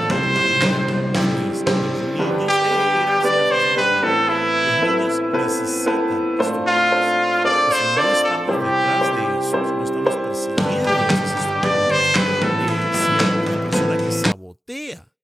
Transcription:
Already playing: A2 A3 C4 D4 F4 A4 C5
0.10 C2 C3 G3 C4 E4 G4 C5, kick, ride
0.23 ride
0.35 floor tom, ride
0.49 C2
0.62 C2 G3 C4 E4 G4 C5, kick, snare, clap, ride
0.88 C2, floor tom, ride
1.14 C2 G3 C4 E4 G4, kick, snare, crash
1.66 C2 G3 C4 E4 G4 C5, kick, snare, crash
2.19 G2 D3 G3 B3 D4 G4 B4
2.48 G4
2.70 G3 B3 D4 G4 B4
3.23 G3 B3 D4 G4 B4 D5
3.51 C5
3.76 G3 B3 D4 G4 B4
4.02 A2 E3 B3 C4 E4 A4 B4
4.29 E4
4.81 B3 C4 E4 A4 B4
5.33 B3 C4 E4 A4 B4
5.86 B3 C4 E4 A4 B4
6.39 A2 A3 C4 D4 F4 A4 C5
6.66 F4
6.91 C4 D4 F4 A4 C5
7.44 C4 D4 F4 G#4 C5 D5
7.51 A4
7.72 C5
7.96 C4 D4 F4 A4 C5 D5
8.24 A4
8.47 C3 G3 C4 E4 G4 C5
9.00 G3 C4 E4 G4 C5
9.53 G3 C4 E4 G4 C5
10.05 G3 C4 E4 G4 C5
10.57 G1 G2 D3 G3 B3 D4 G4 A4, kick, ride
10.65 B4
10.72 ride
10.84 G4, floor tom, ride
10.97 G1, ride
11.10 G1 G3 B3 D4 G4 B4, kick, snare, clap, ride
11.37 G1, floor tom, ride
11.62 G1 G3 B3 D4 G4 B4 D5, kick, ride
11.89 G1 C5, ride
12.15 G1 G3 B3 D4 G4 B4, kick, snare, clap, ride
12.29 floor tom
12.41 A1 A2 E3 B3 C4 E4 A4 B4, kick, floor tom, ride
12.68 E4, ride
12.81 ride
12.94 floor tom, ride
13.07 A1
13.20 A1 B3 C4 E4 A4 B4, kick, snare, clap, ride
13.46 A1, floor tom, ride
13.72 A1 B3 C4 E4 A4 B4, kick, ride
13.99 A1, ride
14.25 A1 A4, kick, snare, clap, ride

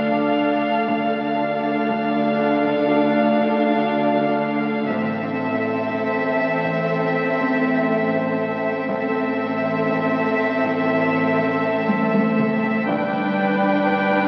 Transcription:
Already playing: D2 D3 D4 A4 F5 F6 A6
0.12 taiko
0.88 D2 D3 D4 A4 F5, taiko
1.89 taiko
2.65 taiko
3.41 taiko
4.16 taiko
4.90 A1 A2 C4 A4 E5, taiko
5.89 taiko
6.65 taiko
7.40 taiko
8.15 taiko
8.89 A1 A2 C4 A4 E5, taiko
9.89 taiko
10.64 taiko
11.39 taiko
11.88 taiko high
12.14 taiko high
12.39 taiko mid
12.64 taiko low
12.87 G1 G2 D4 B4 G5 B5, taiko
13.89 F6, taiko

